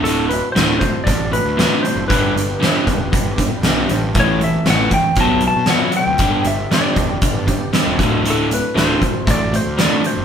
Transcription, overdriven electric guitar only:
\new Staff \with { instrumentName = "Overdriven electric guitar" } { \clef bass \time 4/4 \key d \mixolydian \tempo 4 = 117 <d, a, d>8 <d, a,>8 <d, a, d>8 <d, a,>8 <d, a,>8 <d, a,>8 <d, a, d>8 <d, a,>8 | <g, d g>8 <g, d>8 <g, d g>8 <g, d>8 <g, d>8 <g, d>8 <g, d g>8 <g, d>8 | <a, e a>8 <a, e>8 <a, e a>8 <a, e>8 <b, fis b>8 <b, fis>8 <b, fis b>8 <b, fis>8 | <g, d g>8 <g, d>8 <g, d g>8 <g, d>8 <g, d>8 <g, d>8 <g, d g>8 <d, a, d>8 |
<d, a, d>8 <d, a,>8 <d, a, d>8 <d, a,>8 <d, a,>8 <d, a,>8 <d, a, d>8 <d, a,>8 | }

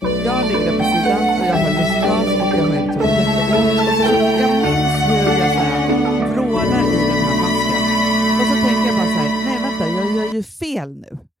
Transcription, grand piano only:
\new Staff \with { instrumentName = "Grand piano" } { \time 3/4 \key b \minor \tempo 4 = 101 b,,4 <d' a' b'>4 <d' a' b'>4 | b,,4 <d' g' b'>4 <d' g' b'>4 | cis,4 <a e' a'>4 <a e' a'>4 | d,4 <a d' a'>4 <a d' a'>4 |
<b,, b, b d' a' d''>2.~ | <b,, b, b d' a' d''>2. | }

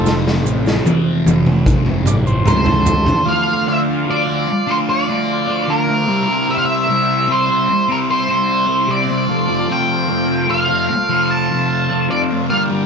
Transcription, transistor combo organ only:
<<
  \new Staff \with { instrumentName = "Transistor combo organ" } { \time 4/4 \key f \major \tempo 4 = 75 a'16 r2 r16 d''16 c''16 bes'16 a'8. | <f f' d''>2.~ <f f' d''>8 <g e' c''>8~ | <g e' c''>2.~ <g e' c''>8 <a f' c''>8~ | <a f' c''>2.~ <a f' c''>8 <bes g' d''>8 | }
  \new Staff \with { instrumentName = "Transistor combo organ" } { \time 4/4 \key f \major <f a c'>8 r2. r8 | r1 | r1 | r1 | }
>>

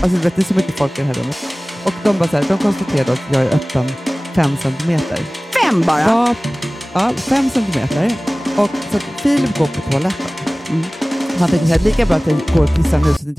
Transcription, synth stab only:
\new Staff \with { instrumentName = "Synth stab" } { \time 4/4 \key d \minor \tempo 4 = 164 r4. <c' e' f' d''>16 r16 <c' e' f' d''>16 r4. r16 | r4. <c' e' f' d''>16 r2 r16 | r4. <c' e' f' d''>16 r2 r16 | r4. <c' e' f' d''>16 r2 r16 |
r4. <d bes d' f' d''>16 r16 <d bes d' f' d''>16 r4. r16 | r4. <d bes d' f' d''>16 r2 r16 | r4. <d bes d' f' d''>16 r16 <d bes d' f' d''>16 r4. r16 | r2. r16 <d bes d' f' d''>16 <d bes d' f' d''>16 r16 |
r4. <c' e' f' d''>16 r16 <c' e' f' d''>16 r4. r16 | }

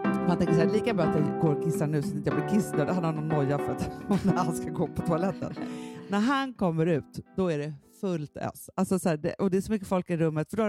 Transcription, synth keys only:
\new Staff \with { instrumentName = "Synth keys" } { \time 4/4 \key c \lydian \tempo 4 = 106 <g c' e' g'>8 r16 <g c' e' g'>8 r8 <g c' e' g'>4~ <g c' e' g'>16 r4 | <a c' d' fis'>8 r16 <a c' d' fis'>8 r8 <a c' d' fis'>16 r16 <a c' d' fis'>4 r16 <fis b dis' fis'>8~ | <fis b dis' fis'>8 r16 <fis b dis' fis'>8 r8 <fis b dis' a'>4~ <fis b dis' a'>16 r4 | <g b e' g'>8 r16 <g b e' g'>8 r8 <g b e' a'>16 r16 <g b e' g'>4 r8. | }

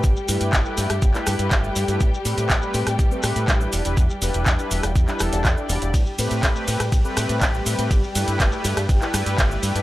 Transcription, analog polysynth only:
\new Staff \with { instrumentName = "Analog polysynth" } { \time 4/4 \key a \minor \tempo 4 = 122 r8 <a e' g' b'>8. <a e' g' b'>8 r8 <a e' g' b'>8. <a e' g' b'>8. <a e' g' b'>16 | r8 <a c' g' b'>8. <a c' g' b'>8 r8 <a c' g' b'>8. <g d' e' b'>8. <g d' e' b'>16 | r8 <g d' e' b'>8. <g d' e' b'>8 r8 <g d' e' b'>16 <g d' e' a'>8. <g d' e' d''>8. | r8 <a c' g' b'>8. <a c' g' b'>8 r8 <a c' g' b'>8. <c' g' b'>8. <a c' g' b'>16 |
r8 <a e' g' b'>8. <a e' g' b'>8 r8 <a e' g' b'>8. <a e' g' b'>8. <a e' g' b'>16 | }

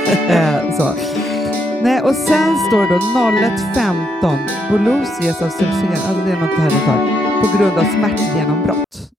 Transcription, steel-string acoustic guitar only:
\new Staff \with { instrumentName = "Steel-string acoustic guitar" } { \time 6/8 \key d \major \tempo 4. = 54 <d a d' fis' d''>8 <a d' fis' d''>16 <d' fis' d''>8 <d' fis' d''>16 <d a d' fis' d''>8 <a d' fis' d''>16 <d' fis' d''>8 <d' fis' d''>16 | <e g e' g' b'>8 <g e' g' b'>16 <e' g' b'>8 <e' g' b'>16 <e g e' g' b'>8 <g e' g' b'>16 <e' g' b'>8 <e' g' b'>16 | <e g e' g' b'>8 <g e' g' b'>16 <e' g' b'>8 <e' g' b'>16 <e g e' g' b'>8 <g e' g' b'>16 <e' g' b'>8 <e' g' b'>16 | <d a d' fis' a'>8 <a d' fis' a'>16 <d' fis' a'>8 <d' fis' a'>16 <d a d' fis' a'>8 <a d' fis' a'>16 <d' fis' a'>8 <d' fis' a'>16 | }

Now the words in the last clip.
Eh, så. Nej, och sen står det då 01.15, Bolos ges av sulfen, alltså det är något här de tar, på grund av smärtgenombrott.